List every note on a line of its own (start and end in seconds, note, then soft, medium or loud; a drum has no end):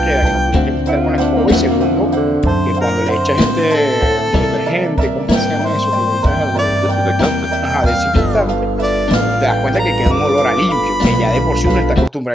0.00 0.52 C2 medium
0.00 0.51 G3 medium
0.00 0.51 B3 medium
0.00 0.51 D4 medium
0.00 0.50 F4 medium
0.00 0.14 B4 soft
0.00 0.15 F5 soft
0.00 0.55 G5 medium
0.00 0.16 A5 medium
0.23 0.46 B4 soft
0.23 0.47 F5 soft
0.23 0.47 A5 soft
0.23 kick medium
0.23 snare soft
0.23 closed hi-hat medium
0.53 1.47 D2 medium
0.53 0.73 D3 medium
0.53 4.32 D3 medium
0.53 0.73 A3 medium
0.53 0.74 C4 medium
0.53 4.32 C4 medium
0.53 4.32 D4 medium
0.53 0.74 F#4 medium
0.53 0.78 C5 medium
0.53 0.78 E5 medium
0.53 0.79 F#5 medium
0.53 kick loud
0.53 closed hi-hat medium
0.86 1.21 F4 medium
0.86 1.10 C5 medium
0.86 1.10 E5 medium
0.86 1.11 F#5 medium
0.86 closed hi-hat soft
1.18 1.34 D4 medium
1.18 1.41 C5 medium
1.18 1.42 E5 medium
1.18 1.42 F#5 medium
1.18 snare soft
1.18 closed hi-hat medium
1.36 1.49 A#3 medium
1.48 2.42 E2 medium
1.48 1.68 D3 medium
1.48 1.68 A3 soft
1.48 1.68 C4 medium
1.48 1.68 F#4 medium
1.48 1.73 C5 medium
1.48 1.74 E5 medium
1.48 snare loud
1.48 closed hi-hat medium
1.53 1.66 F3 medium
1.53 1.75 F#5 medium
1.70 1.87 A#3 medium
1.80 2.04 C5 medium
1.80 2.05 E5 medium
1.80 2.05 F#5 medium
1.80 closed hi-hat soft
1.85 2.14 F3 medium
2.12 2.36 C5 medium
2.12 2.37 E5 soft
2.12 2.37 F#5 medium
2.12 closed hi-hat medium
2.17 2.45 D3 medium
2.42 3.36 F#2 medium
2.42 2.69 C5 soft
2.42 2.69 E5 soft
2.42 kick medium
2.42 closed hi-hat medium
2.46 2.76 C5 medium
2.46 2.69 A5 medium
2.74 3.00 C5 medium
2.74 3.00 E5 soft
2.74 3.01 F#5 medium
2.74 closed hi-hat soft
2.81 3.09 A#4 medium
3.06 3.31 C5 medium
3.06 3.32 E5 soft
3.06 3.32 F#5 medium
3.06 closed hi-hat medium
3.10 3.76 C5 medium
3.37 4.32 A2 medium
3.37 3.59 D3 soft
3.37 3.58 A3 soft
3.37 3.58 C4 medium
3.37 3.58 F#4 medium
3.37 3.62 C5 soft
3.37 3.63 E5 soft
3.37 3.63 F#5 soft
3.37 snare medium
3.37 closed hi-hat medium
3.69 3.94 C5 soft
3.69 3.95 E5 soft
3.69 3.95 A5 soft
3.69 closed hi-hat medium
3.74 4.96 A4 medium
4.01 4.25 C5 medium
4.01 4.26 E5 soft
4.01 4.26 F#5 medium
4.01 kick medium
4.01 closed hi-hat medium
4.33 4.53 C3 medium
4.33 5.27 C3 medium
4.33 8.12 E3 medium
4.33 4.53 G3 medium
4.33 8.11 G3 medium
4.33 8.12 A#3 medium
4.33 4.54 A#3 medium
4.33 8.11 C4 medium
4.33 4.54 E4 medium
4.33 4.58 A#4 medium
4.33 4.58 D5 medium
4.33 4.59 E5 medium
4.33 kick loud
4.33 closed hi-hat medium
4.66 4.90 A#4 medium
4.66 4.90 D5 medium
4.66 4.91 E5 medium
4.66 closed hi-hat medium
4.98 5.22 A#4 medium
4.98 5.22 D5 medium
4.98 5.22 E5 medium
4.98 kick medium
4.98 snare soft
4.98 closed hi-hat medium
5.29 6.22 G#2 medium
5.29 5.49 C3 soft
5.29 5.49 G3 medium
5.29 5.49 A#3 medium
5.29 5.48 E4 medium
5.29 5.54 A#4 medium
5.29 5.54 D5 medium
5.29 5.55 E5 medium
5.29 snare loud
5.29 closed hi-hat medium
5.34 5.67 G5 medium
5.59 5.84 A#4 soft
5.59 5.85 D5 soft
5.59 5.85 E5 soft
5.59 closed hi-hat soft
5.66 6.29 C5 medium
5.92 6.16 A#4 soft
5.92 6.17 D5 soft
5.92 6.17 G5 medium
5.92 closed hi-hat medium
6.23 7.17 G2 medium
6.23 6.48 A#4 medium
6.23 6.48 D5 soft
6.23 6.49 E5 medium
6.23 kick medium
6.23 closed hi-hat medium
6.28 6.57 G5 medium
6.55 6.79 A#4 medium
6.55 6.80 D5 soft
6.55 6.88 D5 medium
6.55 6.81 E5 medium
6.55 closed hi-hat soft
6.88 7.12 A#4 soft
6.88 7.12 D5 soft
6.88 7.13 G5 medium
6.88 7.82 G5 medium
6.88 closed hi-hat medium
7.19 8.12 E2 medium
7.19 7.40 C3 soft
7.19 7.40 G3 medium
7.19 7.39 A#3 medium
7.19 7.39 E4 medium
7.19 7.44 A#4 soft
7.19 7.44 D5 soft
7.19 7.45 G5 soft
7.19 closed hi-hat medium
7.23 snare medium
7.51 7.75 A#4 soft
7.51 7.76 D5 soft
7.51 7.76 E5 medium
7.51 closed hi-hat medium
7.83 8.07 A#4 soft
7.83 8.07 D5 soft
7.83 8.46 F5 medium
7.83 8.08 G5 medium
7.83 kick medium
7.83 closed hi-hat medium
7.87 snare soft
8.14 9.08 G1 medium
8.14 8.34 G2 medium
8.14 8.34 F3 medium
8.14 11.94 G3 medium
8.14 8.34 B3 medium
8.14 11.93 B3 medium
8.14 8.35 D4 medium
8.14 11.94 D4 medium
8.14 11.94 F4 medium
8.14 8.39 A4 medium
8.14 8.39 B4 medium
8.14 8.40 F5 medium
8.14 kick loud
8.14 closed hi-hat medium
8.47 8.71 A4 medium
8.47 8.71 B4 soft
8.47 8.72 F5 medium
8.47 closed hi-hat medium
8.78 9.02 A4 medium
8.78 9.03 B4 soft
8.78 9.03 E5 medium
8.78 closed hi-hat medium
8.82 9.16 D5 medium
9.08 10.03 A1 medium
9.08 9.29 G2 soft
9.08 9.29 F3 soft
9.08 9.29 B3 medium
9.08 9.28 D4 medium
9.08 9.34 A4 medium
9.08 9.35 B4 soft
9.08 9.35 D5 medium
9.08 closed hi-hat medium
9.13 9.43 F5 medium
9.13 snare loud
9.41 9.65 A4 soft
9.41 9.66 B4 soft
9.41 9.66 F5 medium
9.41 closed hi-hat medium
9.47 9.75 G5 medium
9.73 9.97 A4 soft
9.73 9.98 B4 soft
9.73 9.98 F5 medium
9.73 closed hi-hat medium
9.79 10.13 A#5 medium
10.04 10.98 G1 medium
10.04 10.29 A4 medium
10.04 10.29 B4 medium
10.04 10.29 F5 medium
10.04 kick medium
10.04 closed hi-hat medium
10.12 10.75 D6 medium
10.35 10.60 A4 medium
10.35 10.61 B4 soft
10.35 10.61 F5 medium
10.35 closed hi-hat medium
10.67 10.92 A4 soft
10.67 10.93 B4 soft
10.67 10.93 F5 medium
10.67 closed hi-hat medium
10.73 11.95 B5 loud
11.00 11.94 B1 medium
11.00 11.21 G2 medium
11.00 11.21 F3 soft
11.00 11.20 B3 medium
11.00 11.20 D4 medium
11.00 11.24 A4 soft
11.00 11.25 B4 soft
11.00 11.25 F5 soft
11.00 closed hi-hat medium
11.05 snare medium
11.32 11.56 A4 soft
11.32 11.57 B4 soft
11.32 11.57 F5 medium
11.32 closed hi-hat medium
11.65 11.88 A4 medium
11.65 11.89 B4 medium
11.65 11.90 F5 medium
11.65 kick medium
11.65 closed hi-hat medium
11.69 snare soft
11.96 12.07 D2 medium
11.96 12.07 D3 medium
11.96 12.07 A3 medium
11.96 12.07 A#3 medium
11.96 12.07 C4 medium
11.96 12.07 C#4 medium
11.96 12.07 D#4 medium
11.96 12.07 F#4 medium
11.96 12.07 G4 medium
11.96 12.07 C5 medium
11.96 12.07 E5 medium
11.96 kick loud
11.96 closed hi-hat medium